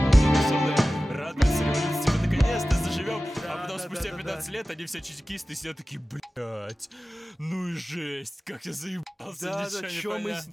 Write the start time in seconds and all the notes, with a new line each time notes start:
Already playing: C4 E4 G4
0.11 D2 D3 C4 G4 A4, kick, closed hi-hat
0.33 snare
0.77 cross-stick, snare, closed hi-hat
1.40 D2 D3 D4 E4 F4, kick, closed hi-hat
1.74 closed hi-hat
2.06 A1, cross-stick, snare, closed hi-hat
2.38 D3 D4 E4 F4, kick
2.70 E2, kick, closed hi-hat
3.03 D3 D4 E4 F4
3.35 cross-stick, snare, closed hi-hat
4.00 D2 D3 C4 E4 G4, kick, closed hi-hat
4.64 cross-stick, snare, closed hi-hat
4.95 D3 C4 E4 G4, kick
4.99 C2
5.27 D2 D3 C4 G4 A4, kick, closed hi-hat
5.61 kick
5.93 cross-stick, snare, closed hi-hat
6.27 closed hi-hat